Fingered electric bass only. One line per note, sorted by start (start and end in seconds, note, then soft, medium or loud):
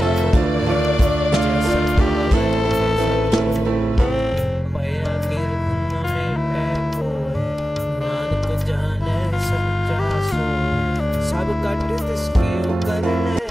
0.00 0.29 F1 loud
0.33 2.27 D2 loud
2.31 4.28 A1 medium
4.32 6.32 F1 medium
6.32 8.28 D2 medium
8.31 10.28 G1 medium
10.32 12.31 D2 medium
12.35 13.39 F2 medium